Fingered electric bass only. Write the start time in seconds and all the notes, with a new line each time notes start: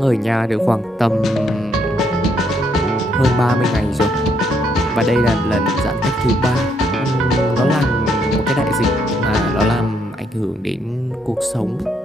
1.74 A1
2.12 F#1
2.75 E2
2.88 A2
3.14 E2
3.50 A2
3.75 D2
4.14 D2
4.50 D2
4.77 E2
4.91 B1
5.16 C#2
5.28 E3
5.40 E2
5.79 A1
6.17 F#1
6.81 E2
6.93 A2
7.19 E2
7.56 A2
7.82 D2
8.21 D2
8.59 A1
8.84 E2
8.99 B1
9.23 C#2
9.35 E3
9.48 B1
9.61 A1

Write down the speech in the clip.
ở nhà được khoảng tầm hơn 30 ngày rồi. Và đây là lần giãn cách thứ ba. Uhm, nó làm một cái đại dịch mà nó làm ảnh hưởng đến cuộc sống,